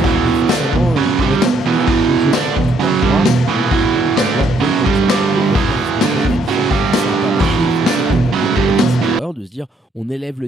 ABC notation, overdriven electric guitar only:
X:1
M:4/4
L:1/8
Q:1/4=130
K:Em
V:1 name="Overdriven electric guitar" clef=bass
[E,,B,,E,]2 [D,A,D] [E,,B,,] [F,,^C,F,] [G,,D,G,] [E,,B,,] [E,,B,,E,] | [E,,B,,E,]2 [D,A,D] [E,,B,,] [F,,^C,F,] [G,,D,G,] [E,,B,,] [E,,B,,E,] | [E,,B,,E,]2 [D,A,D] [E,,B,,] [F,,^C,F,] [G,,D,G,] [G,,D,G,]2 | [E,,B,,E,]2 [D,A,D] [E,,B,,] [F,,^C,F,] [G,,D,G,] [G,,D,G,]2 |
[E,,B,,E,]2 [D,A,D] [E,,B,,] [F,,^C,F,] [G,,D,G,] [E,,B,,] [E,,B,,E,] |]